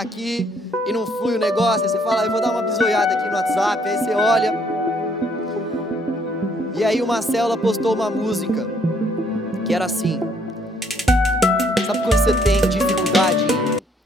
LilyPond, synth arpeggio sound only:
\new Staff \with { instrumentName = "Synth arpeggio sound" } { \time 4/4 \key b \minor \tempo 4 = 87 b16 r16 fis16 b16 fis'16 b16 a16 b16 r16 fis16 b16 fis'16 b16 a16 b16 r16 | b16 e'16 b'16 e'16 d'16 e'16 r16 b16 e'16 b'16 e'16 d'16 e'16 r16 b16 e'16 | g'16 c'16 b16 c'16 r16 g16 c'16 g'16 c'16 b16 c'16 r16 g16 c'16 g'16 c'16 | g16 a16 r16 e16 a16 e'16 a16 g16 a16 r16 e16 e'16 r4 |
b16 r16 fis16 b16 fis'16 b16 a16 b16 r16 fis16 b16 fis'16 b16 a16 b16 r16 | }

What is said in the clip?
aqui e não flui o negócio, aí você fala, ah, eu vou dar uma bisoiada aqui no WhatsApp, aí você olha. E aí uma célula postou uma música que era assim. Sabe quando você tem dificuldade em